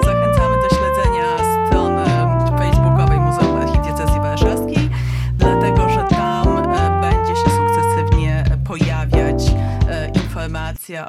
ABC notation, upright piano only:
X:1
M:4/4
L:1/8
Q:"Swing 16ths" 1/4=89
K:C
V:1 name="Upright piano"
z4 z [CDFG]3 | z2 [B,DEG] z2 [B,DEA] z2 | [CDFG] z2 [CDFG] z4 | z3 [B,DEG]3 z2 |]